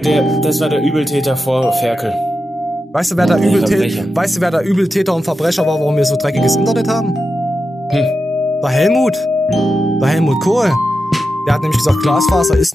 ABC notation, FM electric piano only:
X:1
M:4/4
L:1/8
Q:"Swing 16ths" 1/4=76
K:Cm
V:1 name="FM electric piano"
[C,F,B,DEG]8 | [B,,F,A,CEFG]8 | [C,F,B,CEG]8 | [B,,F,A,CEG]8 |]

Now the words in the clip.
der, das war der Übeltäter vor Ferkel. Weißt du, wer der Übeltäter, weißt du, wer der Übeltäter und Verbrecher war, warum wir so dreckiges Internet haben? Hm. Der Helmut. Der Helmut Kohl. Der hat nämlich Hm. gesagt, Glasfaser ist